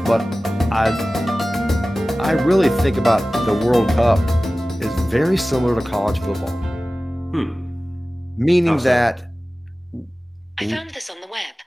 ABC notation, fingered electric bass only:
X:1
M:4/4
L:1/16
Q:1/4=110
K:F
V:1 name="Fingered electric bass" clef=bass
G,,3 G,, D,,3 G,, G,,3 D,, G,,3 _D,, | C,,3 C,, G,,3 C,, C,,2 C,,2 D,,2 E,,2 | F,,3 C,, F,2 z C,, C,,3 F, F,,3 F,, | F,,,16- |
F,,,16 |]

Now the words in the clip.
But I, I really think about the World Cup is very similar to college football, hmm. meaning that I found this on the web.